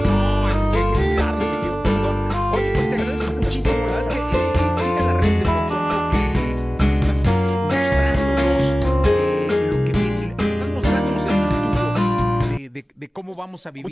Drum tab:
HH |xxxxxxxx|xxxxxxxx|xxxxxxxx|xxxxxxxx|
SD |--r--r--|r-r---r-|--r--r--|r-r---r-|
BD |o---o---|o---o--o|o--oo--o|o--oo--o|

HH |xxxxxxxx|xxxxxxxx|xxxxxxxx|
SD |--r--r--|r-r---r-|--r--r--|
BD |o--oo--o|o---o---|o--oo--o|